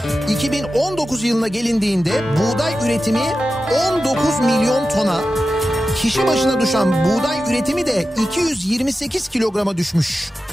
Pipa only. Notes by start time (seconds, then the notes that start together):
2.11 A3
2.37 C4
2.62 D4
3.15 D4
3.40 C4
3.67 E4
3.74 E4
3.81 E4
3.89 E4
3.96 E4
4.04 E4
4.17 D4
4.43 C4
4.67 D4
5.18 A3
5.26 A3
5.33 A3
5.40 A3
5.48 A3
5.54 A3
5.63 A3
5.70 A3
5.77 A3
6.18 C4
6.92 C4
7.18 D4
8.19 A3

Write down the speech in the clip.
2019 yılına gelindiğinde buğday üretimi 19 milyon tona, kişi başına düşen buğday üretimi de 228 kilograma düşmüş.